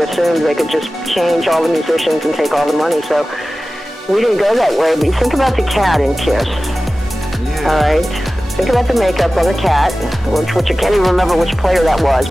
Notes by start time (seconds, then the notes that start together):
Already playing: C#3 F#3 A3 C#4 F#4 A4 F#5, riser
0.01 B3 C#4 F#4 C#5 F#5
0.12 B2 B3 C#4 F#4 C#5, snare, open hi-hat, cabasa
0.24 cabasa
0.35 B2 B3 C#4 F#4 C#5 F#5, snare, cabasa
0.59 B3 C#4 F#4 C#5 A5, snare, open hi-hat, cabasa
0.70 B2 B3 C#4 F#4 F#5, cabasa
0.83 snare, cabasa
0.94 B3 C#4 F#4 C#5 F#5
1.05 B2 B3 C#4 F#4 C#5, snare, open hi-hat, cabasa
1.17 cabasa
1.28 B2 E3 B3 C#4 E4 F#4 A4 C#5 F#5, snare, cabasa
1.41 snare
1.52 B3 C#4 F#4 C#5 A5, snare, open hi-hat, cabasa
1.63 B2 B3 C#4 F#4 F#5, snare, cabasa
1.75 B2 B3 C#4 F#4 C#5 F#5, snare, cabasa
1.87 snare
1.99 B3 C#4 F#4 C#5 A5, snare, open hi-hat, cabasa
2.10 B2 B3 C#4 F#4 F#5, snare, cabasa
2.21 B2 B3 C#4 F#4 C#5 F#5, snare, cabasa
2.34 snare
2.45 B3 C#4 F#4 C#5 A5, snare, open hi-hat, cabasa
2.56 B2 B3 C#4 F#4 F#5, snare, cabasa
2.68 B2 B3 C#4 F#4 C#5 F#5, snare, cabasa
2.80 snare
2.92 B3 C#4 F#4 C#5 A5, snare, open hi-hat, cabasa
3.03 B2 B3 C#4 F#4 F#5, snare, cabasa
3.15 B3 D4 F#4 D5 F#5
3.38 B3 D4 F#4 D5 F#5
3.62 B3 D4 F#4 D5 F#5
3.85 B3 D4 F#4 D5 F#5
4.08 B3 D4 F#4 D5 F#5
4.31 B3 D4 F#4 D5 F#5
4.55 B3 D4 F#4 D5 F#5, snare
4.70 snare
4.78 B3 D4 F#4 D5 F#5
4.86 snare
5.01 B1 B2 D3 F#3 B3 D4 F#4 D5 F#5, kick, crash, cabasa
5.13 cabasa
5.24 B1 B3 D4 F#4 D5 A5, open hi-hat, cabasa
5.36 cabasa
5.48 kick, clap, cabasa
5.59 B1 B3 D4 F#4 D5 F#5, cabasa
5.71 open hi-hat, cabasa
5.83 cabasa
5.94 B1 B3 D4 F#4 D5 F#5, kick, cabasa
6.06 cabasa
6.17 open hi-hat, cabasa
6.29 cabasa
6.41 B1 B3 F#4 A5, kick, clap, cabasa
6.52 cross-stick, cabasa
6.64 open hi-hat, cabasa
6.76 B1 B3 D4 F#4 D5 F#5, cabasa
6.87 F#1 A2 C#3 A3 C#4 F#4 C#5 F#5, kick, cabasa
6.99 cabasa
7.10 F#1 A3 C#4 F#4 C#5 A5, open hi-hat, cabasa
7.22 clap, cabasa
7.34 kick, clap, cabasa
7.45 F#1 A3 C#4 F#4 C#5 F#5, cabasa
7.57 open hi-hat, cabasa
7.69 cabasa
7.80 F#1 A3 C#4 F#4 C#5 F#5, kick, cabasa
7.92 cabasa
8.04 open hi-hat, cabasa
8.15 cabasa
8.27 F#1 A3 C#4 F#4 C#5 A5, kick, clap, cabasa
8.38 cross-stick, cabasa
8.50 open hi-hat, cabasa
8.62 F#1 A3 C#4 F#4 C#5 F#5, cabasa
8.73 A1 E3 A3 C#4 E4 C#5 E5, kick, cabasa
8.85 cabasa
8.96 A1 A3 C#4 E4 C#5 F#5, open hi-hat, cabasa
9.08 cabasa
9.20 kick, clap, cabasa
9.31 A1 A3 C#4 E4 C#5 G5, cabasa
9.43 open hi-hat, cabasa
9.55 cabasa
9.66 A1 C#4 E4 E5, kick, cabasa
9.78 cabasa
9.90 open hi-hat, cabasa
10.01 cabasa
10.13 A2 A3 F#5, kick, clap, cabasa
10.24 cross-stick, cabasa
10.36 open hi-hat, cabasa
10.48 A2 A3 C#4 E4 C#5 E5, cabasa
10.59 E1 B2 E3 G3 B3 E4 G4 B4 E5, kick, cabasa
10.71 cabasa
10.83 E1 G3 B3 E4 B4 F#5, open hi-hat, cabasa
10.94 clap, cabasa
11.06 kick, clap, cabasa
11.17 E1 G3 B3 E4 B4 G5, cabasa
11.29 open hi-hat, cabasa
11.41 cabasa
11.52 E1 G3 B3 E4 E5, kick, cabasa
11.64 cabasa
11.76 open hi-hat, cabasa
11.87 cabasa
11.99 E2 G3 B3 E4 B4 G5, kick, clap, cabasa
12.10 cross-stick, cabasa
12.22 E2 G3 B3 E4 B4 F#5, open hi-hat, cabasa